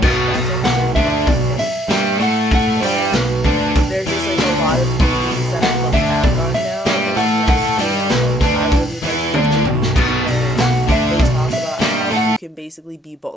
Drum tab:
CC |x---------------|----------------|----------------|----------------|
HH |--o-o-o-o-o-o-o-|o-o-o-o-o-o-o-o-|o-o-o-o-o-o-o-o-|o-o-o-o-o-o-----|
SD |----o-------o---|----o-------o---|----o-------o---|----o--------o-o|
T1 |----------------|----------------|----------------|------------o---|
T2 |----------------|----------------|----------------|--------------o-|
BD |o-----o-o-------|o-----o-o-------|o-----o-o-------|o-----o-o-------|

CC |x---------------|
HH |--o-o-o-o-o-o-o-|
SD |----o-------o---|
T1 |----------------|
T2 |----------------|
BD |o-----o-o-------|